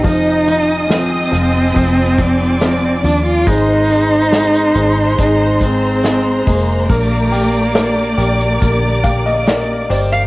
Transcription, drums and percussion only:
0.04 kick, hi-hat pedal, open hi-hat
0.47 hi-hat pedal, open hi-hat
0.90 snare, hi-hat pedal, open hi-hat
1.33 hi-hat pedal, open hi-hat
1.76 kick, hi-hat pedal, open hi-hat
2.18 kick, hi-hat pedal, open hi-hat
2.60 snare, hi-hat pedal, open hi-hat
3.04 hi-hat pedal, open hi-hat
3.47 kick, hi-hat pedal, open hi-hat
3.90 hi-hat pedal, open hi-hat
4.12 open hi-hat
4.32 snare, hi-hat pedal, open hi-hat
4.53 hi-hat pedal
4.75 hi-hat pedal, open hi-hat
5.18 kick, hi-hat pedal, open hi-hat
5.60 kick, hi-hat pedal, open hi-hat
6.03 snare, hi-hat pedal, open hi-hat
6.46 kick, hi-hat pedal, open hi-hat
6.89 kick, hi-hat pedal, open hi-hat
7.32 hi-hat pedal, open hi-hat
7.75 snare, hi-hat pedal, open hi-hat
7.97 open hi-hat
8.18 hi-hat pedal, open hi-hat
8.40 hi-hat pedal
8.62 kick, hi-hat pedal, open hi-hat
9.04 kick, hi-hat pedal, open hi-hat
9.46 snare, hi-hat pedal, open hi-hat
9.90 hi-hat pedal, open hi-hat

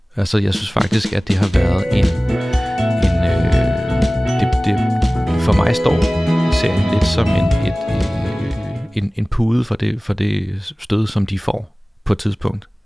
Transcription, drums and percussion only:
0.54 snare
0.79 snare
0.92 snare
1.04 snare
1.29 snare
1.42 snare
1.54 kick, closed hi-hat
1.66 closed hi-hat
1.78 closed hi-hat
1.91 closed hi-hat
2.03 kick, snare
2.15 closed hi-hat
2.29 closed hi-hat
2.41 closed hi-hat
2.54 kick, closed hi-hat
2.66 closed hi-hat
2.78 closed hi-hat
2.91 closed hi-hat
3.02 kick, snare
3.14 closed hi-hat
3.26 open hi-hat
3.40 closed hi-hat
3.52 kick, closed hi-hat
3.64 closed hi-hat
3.77 closed hi-hat
3.90 closed hi-hat
4.02 kick, snare
4.14 closed hi-hat
4.27 closed hi-hat
4.40 closed hi-hat
4.53 kick, closed hi-hat
4.65 closed hi-hat
4.78 closed hi-hat
4.90 closed hi-hat
5.02 kick, snare
5.14 closed hi-hat
5.27 open hi-hat
5.40 closed hi-hat
5.52 kick, closed hi-hat
5.65 closed hi-hat
5.77 closed hi-hat
5.90 closed hi-hat
6.02 kick, snare
6.13 closed hi-hat
6.27 snare, closed hi-hat
6.40 closed hi-hat
6.52 kick, closed hi-hat
6.64 closed hi-hat
6.77 closed hi-hat
6.89 closed hi-hat
7.01 kick, snare
7.14 closed hi-hat
7.26 open hi-hat
7.39 closed hi-hat
7.51 kick, closed hi-hat
7.63 closed hi-hat
7.76 closed hi-hat
7.89 closed hi-hat
8.01 kick, snare
8.13 closed hi-hat
8.26 closed hi-hat
8.39 closed hi-hat
8.51 kick, closed hi-hat
8.63 closed hi-hat
8.76 closed hi-hat
8.89 closed hi-hat
9.00 kick, snare
9.12 closed hi-hat
9.24 open hi-hat
9.38 closed hi-hat

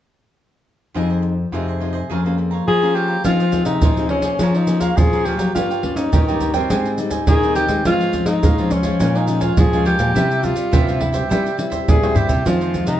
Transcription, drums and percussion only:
3.25 pandeiro, maracas, surdo
3.40 pandeiro, maracas
3.52 pandeiro, maracas, surdo
3.65 pandeiro, maracas
3.82 pandeiro, maracas, surdo
3.97 pandeiro, maracas
4.09 pandeiro
4.22 pandeiro, maracas, surdo
4.39 pandeiro, maracas, surdo
4.55 pandeiro, maracas
4.67 pandeiro, maracas
4.81 pandeiro, maracas, surdo
4.98 pandeiro, maracas, surdo
5.13 pandeiro, maracas
5.25 pandeiro
5.39 pandeiro, maracas, surdo
5.56 pandeiro, maracas, surdo
5.71 pandeiro, maracas
5.83 pandeiro, surdo
5.97 pandeiro, maracas
6.13 pandeiro, maracas, surdo
6.28 pandeiro, maracas
6.41 pandeiro, maracas, surdo
6.54 pandeiro, maracas, surdo
6.70 pandeiro, maracas, surdo
6.85 pandeiro, maracas
6.98 pandeiro, maracas
7.11 pandeiro, maracas, surdo
7.27 pandeiro, maracas, surdo
7.43 pandeiro, maracas
7.55 pandeiro, maracas
7.68 pandeiro, maracas, surdo
7.85 pandeiro, maracas, surdo
8.01 pandeiro, maracas
8.13 pandeiro, maracas, surdo
8.26 pandeiro, maracas
8.43 pandeiro, maracas, surdo
8.58 pandeiro, maracas
8.71 pandeiro, maracas, surdo
8.83 pandeiro, maracas, surdo
9.00 pandeiro, maracas, surdo
9.16 pandeiro, maracas
9.28 pandeiro, maracas
9.41 pandeiro, maracas, surdo
9.57 pandeiro, maracas, surdo
9.73 pandeiro, maracas
9.86 pandeiro
9.99 pandeiro, maracas, surdo
10.16 pandeiro, maracas, surdo
10.31 pandeiro, maracas
10.43 pandeiro, maracas, surdo
10.56 pandeiro, maracas
10.73 pandeiro, maracas, surdo
10.89 pandeiro, maracas
11.01 pandeiro, surdo
11.14 pandeiro, maracas, surdo
11.31 pandeiro, maracas, surdo
11.46 pandeiro, maracas
11.59 pandeiro, maracas
11.72 pandeiro, maracas, surdo
11.88 pandeiro, maracas, surdo
12.04 pandeiro, tamborim, maracas
12.16 surdo, pandeiro, maracas
12.29 pandeiro, maracas, surdo
12.46 pandeiro, maracas, surdo
12.61 pandeiro, maracas
12.74 pandeiro, maracas, surdo
12.87 pandeiro, maracas

